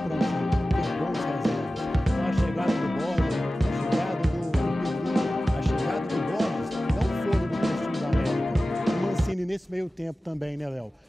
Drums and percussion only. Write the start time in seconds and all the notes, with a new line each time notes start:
0.21 snare, closed hi-hat
0.52 kick, closed hi-hat
0.71 kick
0.83 closed hi-hat
1.14 closed hi-hat
1.44 snare, closed hi-hat
1.76 closed hi-hat
1.95 kick
2.06 kick, closed hi-hat, shaker
2.37 kick, closed hi-hat, shaker
2.68 snare, closed hi-hat, shaker
2.99 open hi-hat, shaker
3.18 kick
3.30 closed hi-hat, shaker
3.61 kick, closed hi-hat, shaker
3.80 shaker
3.92 snare, closed hi-hat, shaker
4.23 kick, closed hi-hat, shaker
4.42 shaker
4.54 kick, closed hi-hat, shaker
4.85 closed hi-hat, shaker
5.06 closed hi-hat
5.16 snare, closed hi-hat, shaker
5.47 kick, closed hi-hat, shaker
5.66 kick
5.78 closed hi-hat, shaker
6.09 closed hi-hat, shaker
6.28 shaker
6.39 snare, closed hi-hat, shaker
6.71 closed hi-hat, shaker
6.90 kick, shaker
7.01 kick, closed hi-hat, shaker
7.32 kick, closed hi-hat, shaker
7.53 closed hi-hat
7.63 snare, closed hi-hat, shaker
7.94 closed hi-hat, shaker
8.13 kick
8.25 closed hi-hat, shaker
8.56 kick, closed hi-hat, shaker
8.75 shaker
8.87 snare, closed hi-hat, shaker
9.18 kick, closed hi-hat, shaker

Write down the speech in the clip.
para um time, ter bons reservas. Então a chegada do Boia, a chegada do, do Pedrinho, a chegada do Borges dão um fôlego para esse time do América. O Mancini nesse meio tempo também, né, Léo?